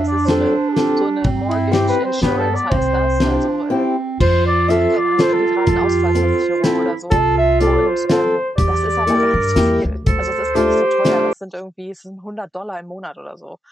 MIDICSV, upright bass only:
0, 0, Header, 1, 2, 480
1, 0, Start_track
1, 0, Key_signature, 0, "major"
1, 0, Tempo, 487805
1, 1230, Time_signature, 3, 2, 24, 8
1, 4134, Key_signature, -1, "major"
1, 8922, Tempo, 495050
1, 11116, End_track
2, 0, Start_track
2, 0, Title_t, "Upright bass"
2, 0, Program_c, 0, 32
2, 0, Note_on_c, 0, 41, 78
2, 423, Note_off_c, 0, 41, 0
2, 1227, Note_on_c, 0, 43, 76
2, 1849, Note_off_c, 0, 43, 0
2, 2182, Note_on_c, 0, 43, 66
2, 2499, Note_off_c, 0, 43, 0
2, 2676, Note_on_c, 0, 36, 76
2, 3304, Note_off_c, 0, 36, 0
2, 4136, Note_on_c, 0, 41, 81
2, 4766, Note_off_c, 0, 41, 0
2, 5583, Note_on_c, 0, 41, 89
2, 6199, Note_off_c, 0, 41, 0
2, 7004, Note_on_c, 0, 36, 88
2, 7627, Note_off_c, 0, 36, 0
2, 8449, Note_on_c, 0, 40, 88
2, 8931, Note_off_c, 0, 40, 0
2, 9182, Note_on_c, 0, 43, 82
2, 9381, Note_off_c, 0, 43, 0
2, 9400, Note_on_c, 0, 40, 60
2, 9641, Note_off_c, 0, 40, 0
2, 9674, Note_on_c, 0, 38, 76
2, 9871, Note_off_c, 0, 38, 0
2, 9889, Note_on_c, 0, 38, 79
2, 10510, Note_off_c, 0, 38, 0
2, 11116, End_track
0, 0, End_of_file